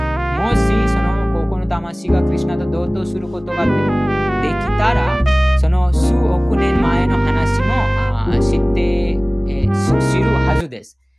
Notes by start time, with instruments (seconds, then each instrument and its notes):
Already playing: upright bass C2, grand piano D#3 A#3 C4 D4 G4
0.00 muted trumpet D#4
0.17 muted trumpet F4
0.38 muted trumpet G4
0.50 upright bass A1, grand piano E3 G3 A3 C#4
0.55 grand piano G4
1.82 muted upright bass stroke
2.08 upright bass D2, grand piano F3 G#3 C4 D4 G#4
2.86 upright bass G#1
3.50 muted trumpet C5
3.58 grand piano F3 G#3
3.64 upright bass G1, grand piano B3 D4
3.69 grand piano G4, muted trumpet B4
3.89 muted trumpet G#4
4.07 muted trumpet G4
4.29 muted trumpet F#4
4.49 muted trumpet F4
4.67 upright bass G#1, muted trumpet G#4
4.84 muted trumpet B4
4.94 upright bass B1
5.07 muted trumpet D5
5.20 upright bass C2
5.26 muted trumpet D#5
5.93 grand piano D#3 A#3
5.98 grand piano C4 D4
6.04 grand piano F4
6.50 grand piano C4 D4 G4
6.56 muted trumpet G4
6.75 upright bass G1
6.83 muted trumpet A#4
7.07 muted trumpet A#4
7.60 muted trumpet C5
8.27 grand piano F3 G3
8.32 upright bass G1, grand piano A#3 C#4
8.37 grand piano G4
9.62 upright bass G2
9.68 muted trumpet G4
9.87 upright bass C2, grand piano A#3 C4 D#4 E4
9.92 grand piano G#4, muted trumpet A#4
10.21 muted trumpet A#4